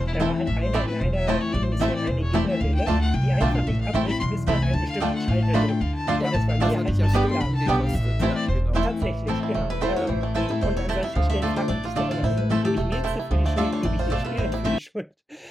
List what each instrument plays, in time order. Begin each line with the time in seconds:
Already playing: upright bass E1, steel-string acoustic guitar E2
0.07 fiddle E4
0.20 steel-string acoustic guitar E3 A3 C4 E4, mandolin A3 E4 C5 A5, five-string banjo A3 E4
0.46 upright bass A1, steel-string acoustic guitar A2, fiddle E5
0.61 fiddle C5
0.73 steel-string acoustic guitar E3 A3 C4 E4, mandolin A3 E4 C5 A5, five-string banjo A3 E4, fiddle D5
0.87 steel-string acoustic guitar C4 E4, fiddle B4
1.00 upright bass E1, steel-string acoustic guitar E2, fiddle C5
1.15 fiddle E5
1.27 steel-string acoustic guitar E3 A3 C4 E4, mandolin A3 E4 C5 A5, five-string banjo A3 E4, fiddle D#5
1.41 fiddle C#5
1.52 upright bass A1, steel-string acoustic guitar A2, fiddle D5
1.62 fiddle C5
1.72 fiddle D5
1.79 steel-string acoustic guitar E3 A3 C4 E4, mandolin A3 E4 C5 A5, five-string banjo A3 E4, fiddle E5
1.95 fiddle D5
2.07 upright bass E1, steel-string acoustic guitar E2, fiddle C5
2.22 fiddle C#5
2.33 steel-string acoustic guitar E3 A3 C4 E4, mandolin A3 E4 C5 A5, five-string banjo A3 E4, fiddle D5
2.48 fiddle E5
2.60 upright bass D2, steel-string acoustic guitar D3, fiddle F5
2.74 fiddle G5
2.86 upright bass D2, steel-string acoustic guitar D3 A3 D4 F4, mandolin A3 F4 D5 A5, five-string banjo A3 D4 F4, fiddle A5
3.01 fiddle F#5
3.13 upright bass C2, steel-string acoustic guitar A2, fiddle G5
3.40 upright bass B1, steel-string acoustic guitar D3 A3 D4 F4, mandolin A3 F4 D5 A5, five-string banjo A3 D4 F4
3.54 steel-string acoustic guitar D4 F4, fiddle F5
3.67 upright bass A1, steel-string acoustic guitar A2, fiddle E5
3.81 fiddle F5
3.93 upright bass A1, steel-string acoustic guitar E3 A3 C4 E4, mandolin A3 E4 C5 A5, five-string banjo A3 E4, fiddle G5
4.08 steel-string acoustic guitar C4 E4, fiddle B5
4.20 upright bass B1, steel-string acoustic guitar E2, fiddle C6
4.46 upright bass C2, steel-string acoustic guitar E3 A3 C4 E4, mandolin A3 E4 C5 A5, five-string banjo A3 E4, fiddle B5
4.63 fiddle G#5
4.73 upright bass D2, steel-string acoustic guitar D3, fiddle A5
4.89 fiddle F5
5.00 steel-string acoustic guitar D3 A3 D4 F4, mandolin A3 F4 D5 A5, five-string banjo A3 D4 F4, fiddle G5
5.15 fiddle F#5
5.28 upright bass A1, steel-string acoustic guitar A2, fiddle F5
5.42 fiddle A5
5.53 steel-string acoustic guitar D3 A3 D4 F4, mandolin A3 F4 D5 A5, five-string banjo A3 D4 F4, fiddle B5
5.69 fiddle G5
5.81 upright bass D2, steel-string acoustic guitar D3, fiddle F5
5.95 fiddle A5
6.07 steel-string acoustic guitar D3 A3 D4 F4, mandolin A3 F4 D5 A5, five-string banjo A3 D4 F4, fiddle C6
6.22 fiddle B5
6.34 upright bass A1, steel-string acoustic guitar A2, fiddle A5
6.49 fiddle F5
6.60 steel-string acoustic guitar D3 A3 D4 F4, mandolin A3 F4 D5 A5, five-string banjo A3 D4 F4
6.88 upright bass G1, steel-string acoustic guitar G2
7.02 fiddle A5
7.13 steel-string acoustic guitar G3 B3 D4 G4, mandolin B3 G4 D5 G5, five-string banjo B3 D4 G4, fiddle B5
7.28 fiddle C6
7.41 upright bass C2, steel-string acoustic guitar D3, fiddle B5
7.55 fiddle A5
7.65 upright bass B1, steel-string acoustic guitar G3 B3 D4 G4, mandolin B3 G4 D5, five-string banjo B3, fiddle G5
7.69 five-string banjo D4 G4, mandolin G5
7.83 fiddle F5
7.93 upright bass A1, steel-string acoustic guitar A2, fiddle E5
8.19 steel-string acoustic guitar E3 A3 C4 E4, mandolin A3 E4 C5 A5, five-string banjo A3 E4
8.36 fiddle D5
8.46 upright bass E1, steel-string acoustic guitar E2, fiddle C5
8.73 steel-string acoustic guitar E3 A3 C4 E4, mandolin A3 E4 C5 A5, five-string banjo A3 E4
9.00 upright bass A1, steel-string acoustic guitar A2, five-string banjo E3
9.27 steel-string acoustic guitar E3 A3 C4 E4, mandolin A3 E4 C5 A5, five-string banjo A4
9.43 five-string banjo E4
9.54 upright bass E1, steel-string acoustic guitar E2, five-string banjo A3
9.70 five-string banjo E4, steel-string acoustic guitar B4
9.81 steel-string acoustic guitar E3 A3 C4 E4 C5, mandolin A3 E4 C5 A5, five-string banjo A3
9.96 five-string banjo E4, steel-string acoustic guitar C#5
10.07 upright bass A1, steel-string acoustic guitar A2 C5, five-string banjo E3
10.23 five-string banjo A3, steel-string acoustic guitar D5
10.34 steel-string acoustic guitar E3 A3 C4 E4 B4, mandolin A3 E4 C5 A5, five-string banjo A4
10.49 steel-string acoustic guitar C4 E4 A4, five-string banjo E4
10.61 upright bass E1, steel-string acoustic guitar B2 C5, five-string banjo A3
10.77 five-string banjo E4, steel-string acoustic guitar C#5
10.89 steel-string acoustic guitar C3 D5, mandolin A3 E4 C5 A5, five-string banjo A3
11.03 five-string banjo E4, steel-string acoustic guitar E5
11.14 upright bass D2, steel-string acoustic guitar D3 F5, five-string banjo F3
11.30 five-string banjo A3, steel-string acoustic guitar E5
11.42 steel-string acoustic guitar D3 A3 D4 F4 D5, mandolin A3 F4 D5 A5, five-string banjo A4
11.56 five-string banjo D4, steel-string acoustic guitar C5
11.68 upright bass A1, steel-string acoustic guitar A2 D5, five-string banjo A3
11.84 steel-string acoustic guitar F4, five-string banjo F4
11.95 steel-string acoustic guitar D3 A3 D4 F4 A4, mandolin A3 F4 D5 A5, five-string banjo A3
12.11 five-string banjo F4, steel-string acoustic guitar D5
12.23 upright bass A1, steel-string acoustic guitar A2 C5, five-string banjo E4
12.37 steel-string acoustic guitar B4
12.50 steel-string acoustic guitar E3 A3 C4 E4 A4, five-string banjo A3, mandolin A3 E4 C5 A5
12.65 steel-string acoustic guitar G4, five-string banjo A4
12.77 upright bass E1, steel-string acoustic guitar B2 A4, five-string banjo A3
12.92 five-string banjo A4, steel-string acoustic guitar C5
13.03 steel-string acoustic guitar C3, mandolin A3 E4 C5 A5, five-string banjo A3
13.19 five-string banjo E4
13.31 upright bass D2, steel-string acoustic guitar D3, five-string banjo F3
13.46 five-string banjo A3, steel-string acoustic guitar D5
13.56 steel-string acoustic guitar D3 A3 D4 F4 E5, mandolin A3 F4 D5 A5, five-string banjo A4
13.72 five-string banjo D4, steel-string acoustic guitar C#5
13.83 upright bass A1, steel-string acoustic guitar F2 D5, five-string banjo A3
13.99 five-string banjo F4, steel-string acoustic guitar C5
14.10 steel-string acoustic guitar B2 A4, mandolin A3 F4 D5 A5, five-string banjo A3
14.25 five-string banjo F4, steel-string acoustic guitar B4
14.37 upright bass A1, steel-string acoustic guitar A2 C5, five-string banjo E4
14.52 five-string banjo E4, steel-string acoustic guitar D5
14.64 steel-string acoustic guitar E3 A3 C4 E4 E5, mandolin A3 E4 C5 A5, five-string banjo A3